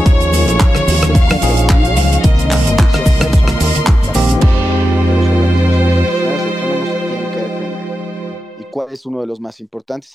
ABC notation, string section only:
X:1
M:4/4
L:1/8
Q:"Swing 16ths" 1/4=110
K:Fm
V:1 name="String section"
[A,fd']8 | [Bec']8 | [Feg]8- | [Feg]8 |]